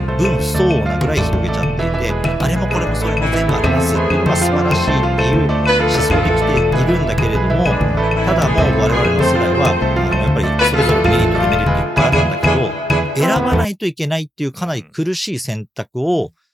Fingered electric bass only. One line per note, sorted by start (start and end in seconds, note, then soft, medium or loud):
0.00 0.36 C2 medium
0.40 1.11 D2 loud
1.17 1.60 A1 medium
1.63 2.35 E1 medium
2.40 2.83 B1 medium
2.87 3.59 A1 loud
3.64 4.07 E2 loud
4.10 4.82 F2 loud
4.87 5.31 C2 loud
5.34 6.06 D2 loud
6.11 6.54 A1 medium
6.57 7.29 E1 loud
7.34 7.63 B1 loud
7.65 7.80 B1 medium
7.80 8.52 A1 loud
8.58 9.01 C2 loud
9.04 9.76 F2 loud
9.82 10.11 C2 medium
10.13 10.27 C2 medium
10.28 11.00 D2 loud
11.05 11.48 A1 medium
11.52 11.80 E1 loud
11.98 12.10 E2 loud
12.13 12.25 E2 loud
12.44 12.56 E2 loud
12.90 13.02 E2 loud
13.52 13.65 E2 medium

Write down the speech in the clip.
分相応なぐらい広げちゃっていて、うんあれもこれもそれも全部ありますっていうのが素晴らしいっていう思想できているんだけれども、ただもう我々の世代は、あの、やっぱりそれぞれメリット、デメリットいっぱいあるんだけど、選ばないといけないっていうかなり苦しい選択を